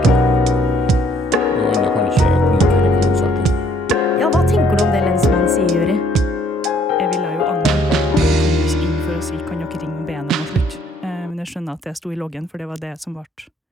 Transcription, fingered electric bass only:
0.05 B1
2.17 F1
2.61 F#1
3.90 muted fingered electric bass stroke
4.34 F1
5.24 C#2
7.65 D2
8.17 D#2

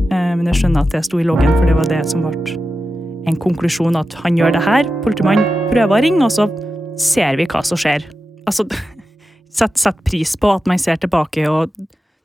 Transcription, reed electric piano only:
Already playing: F#3 C#4 E4 G4 A#4
1.32 B2 F#3 C#4
1.38 D#4 F4 A4
1.47 A#4
4.40 D3 D4 E4 F#4
4.44 C5
5.21 D#3
5.25 D#4
5.29 F4
5.33 F#4 C#5

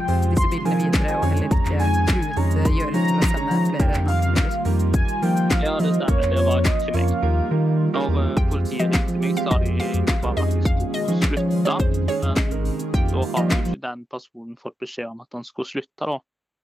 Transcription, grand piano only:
0.08 C4 F4 G4 G#4 C5
0.65 C4 F4 G#4 A#4
1.08 C4 F4 G4 G#4 C5
1.22 G#3 C#4 D#4 G#4 C#5
2.37 G#3 C#4 D#4 G#4 C#5
2.94 G#3 C#4 D#4 G#4 C#5
3.37 G#3 C#4 D#4 G#4 C#5
3.79 A#3 D#4 F4 G4 A#4
4.65 A#3 D#4 F4 G4 A#4
5.22 A#3 D#4 F4 G4 A#4
5.65 A#3 D#4 F4 G4 A#4
6.08 A#3 C#4 F4 A#4 C#5
6.94 A#3 C#4 F4 A#4 C#5
7.22 A#3 D#4 F4 G4 A#4
7.51 A#3 D#4 F4 G4 A#4
7.93 A#3 D#4 F4 G4 A#4
8.37 G#3 C4 F4 G4
8.79 G#3 C4 F4 G4
9.37 G#3 C4 F4 G4
9.79 G#3 C4 F4 G4
10.22 G#3 C4 F4 A#4
10.36 G#3 C#4 D#4 G#4
11.08 G#3 C#4 D#4 G#4
11.65 G#3 C#4 D#4 G#4
12.08 G#3 C#4 D#4 G#4
12.51 G#3 C#4 D#4 A#4
12.94 A#3 D#4 F4 G4
13.36 A#3 D#4 F4 G4

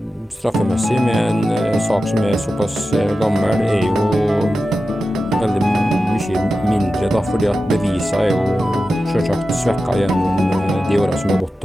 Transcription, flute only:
0.54 A5
0.84 G#5
1.43 F#5
1.57 E5 F#5
2.03 C#5
2.94 D5
3.23 E5 F#5
3.82 A5
4.13 F#5
4.29 E5
4.42 E5
4.56 D5
5.33 A5
5.62 G#5
6.22 F#5
6.36 E5
6.81 D5
7.71 D5 E5
7.99 E5
8.59 B5 C#6
8.91 G#5
9.06 G#5
9.20 E5
9.34 F#5
9.38 E5
10.10 A5 B5
10.38 G#5
10.55 G#5 B5
10.72 G5 G#5
10.98 F#5
11.13 E5

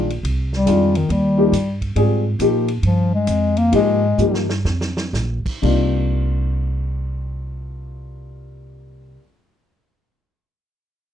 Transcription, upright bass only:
Already playing: A#1
0.23 C2
0.67 F2
1.09 D#2
1.52 G2
1.96 G#2
2.39 A#2
2.83 G2
3.27 F2
3.73 G#2
4.18 G2
4.65 F2
5.13 A#1
5.45 muted upright bass stroke
5.63 C2

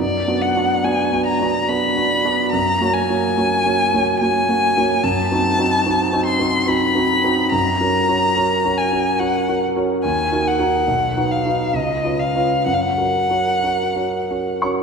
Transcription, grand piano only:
0.00 F#2
0.27 B3 D4 F#4
0.56 B3 D4 F#4
0.84 B3 D4 F#4
1.12 B3 D4 F#4
1.41 B3 D4 F#4
1.68 B3 D4 F#4
1.96 B3 D4 F#4
2.24 B3 D4 F#4
2.53 F#2
2.81 A#3 C#4 F#4
3.09 A#3 C#4 F#4
3.37 A#3 C#4 F#4
3.65 A#3 C#4 F#4
3.94 A#3 C#4 F#4
4.21 A#3 C#4 F#4
4.49 A#3 C#4 F#4
4.77 A#3 C#4 F#4
5.04 F#2
5.31 C4 D#4 F#4
5.59 C4 D#4 F#4
5.86 C4 D#4 F#4
6.12 C4 D#4 F#4
6.39 C4 D#4 F#4
6.67 C4 D#4 F#4
6.95 C4 D#4 F#4
7.24 C4 D#4 F#4
7.52 F#2
7.80 C#4 F#4 A#4
8.08 C#4 F#4 A#4
8.36 C#4 F#4 A#4
8.65 C#4 F#4 A#4
8.92 C#4 F#4 A#4
9.20 C#4 F#4 A#4
9.48 C#4 F#4 A#4
9.76 C#4 F#4 A#4
10.04 D#2
10.32 D#4 F#4 A#4
10.59 D#4 F#4 A#4
10.87 B1
11.16 D#4 F#4 B4
11.45 D#4 F#4 B4
11.74 C#2
12.04 C#4 F4 B4
12.35 C#4 F4 B4
12.66 F#2
12.97 C#4 F#4 A#4
13.30 C#4 F#4 A#4
13.63 C#4 F#4 A#4
13.96 C#4 F#4 A#4
14.31 C#4 F#4 A#4
14.62 C#4 F#4 A#4 C#5 C#6

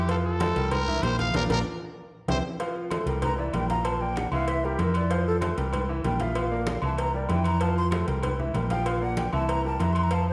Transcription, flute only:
3.23 A#5
3.38 D5
3.54 G5
3.69 A#5
3.85 A5
4.01 G5
4.17 F#5
4.33 F5
4.48 E5
4.65 G4
4.81 A#4
4.97 D5
5.12 C5
5.27 A4
6.06 G5
6.21 E5
6.38 F5
6.84 A5
6.99 A#5
7.15 D5
7.30 G5
7.46 A#5
7.62 A5
7.77 C6
8.71 G5
8.87 F5
9.03 F#5
9.18 G5
9.34 A5
9.50 A#5
9.66 A5
9.82 A#5
9.93 C6
10.03 A#5
10.14 A5
10.29 C5

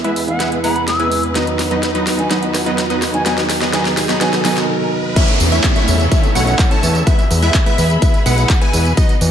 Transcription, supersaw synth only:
0.04 G#3 B3 E4 B4 E5
0.40 G#3 B3 E4 B4 E5
0.64 G#3 B3 E4 B4 F#5
1.00 G#3 B3 E4 B4 G#5
1.35 F#3 B3 D#4 B4 D#5
1.71 F#3 B3 D#4 B4 D#5
1.95 F#3 B3 D#4 B4 D#5
2.31 F#3 B3 D#4 B4 D#5
2.66 F#3 B3 D#4 B4 D#5
2.90 F#3 B3 D#4 B4 D#5
3.26 F#3 B3 D#4 B4 D#5
3.62 F#3 B3 D#4 B4 D#5
3.73 F#3 B3 D#4 B4 D#5
4.09 F#3 B3 D#4 B4 D#5
4.21 F#3 B3 D#4 B4 D#5
4.45 F#3 B3 D#4 B4 D#5
5.16 A3 C#4 E4 C#5 E5
5.52 A3 C#4 E4 C#5 E5
5.76 A3 C#4 E4 C#5 E5
6.12 A3 C#4 E4 C#5 E5
6.35 A3 C#4 E4 C#5 F#5
6.71 A3 C#4 E4 C#5 A5
7.07 G#3 B3 E4 B4 E5
7.43 G#3 B3 E4 B4 E5
7.66 G#3 B3 E4 B4 E5
8.02 G#3 B3 E4 B4 E5
8.26 G#3 B3 E4 B4 F#5
8.62 G#3 B3 E4 B4 G#5
8.97 F#3 B3 D#4 B4 D#5

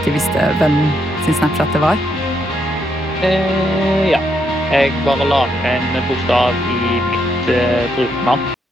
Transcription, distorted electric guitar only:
Already playing: F3 G#3 C4 F4
0.50 F3 G#3 C4 F4
0.84 F3 G#3 C4 F4
1.16 F3 G#3 C4 F4
1.82 F3 G#3 C4 F4
2.15 F3 G#3 C4 F4
2.49 D#3 G3 A#3 D#4
3.15 D#3 G3 A#3 D#4
3.48 D#3 G3 A#3 D#4
3.80 D#3 G3 A#3 D#4
4.48 D#3 G3 A#3 D#4
4.80 D#3 G3 A#3 D#4
5.13 F3 G#3 C4 F4
5.79 F3 G#3 C4 F4
6.13 F3 G#3 C4 F4
6.46 F3 G#3 C4 F4
7.13 F3 G#3 C4 F4
7.46 F3 G#3 C4 F4
7.78 C3 D#3 G3 C4 G4
8.45 C3 D#3 G3 C4 G4

